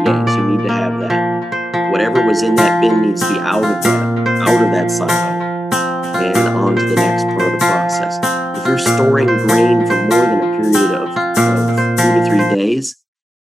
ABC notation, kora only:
X:1
M:12/8
L:1/8
Q:3/8=96
K:Bb
V:1 name="Kora"
F d3 z3 c3 z2 | F3 z2 F f2 c3 z | F3 z2 F f2 c3 c | F3 z2 F f2 c3 c |
F3 z2 F f2 c3 c |]
V:2 name="Kora" clef=bass
B,,2 z B,2 F, z2 F,2 F,2 | F,2 z C2 z B,,2 z F,2 z | F,2 z C2 z B,,2 z F,2 z | F,2 z C2 z B,,2 z F,2 z |
F,2 z C2 z B,,2 z F,2 z |]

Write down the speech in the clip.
days, you need to have that. Whatever was in that bin needs to be out of that, out of that silo and on to the next part of the process. If you're storing grain for more than a period of, of two to three days,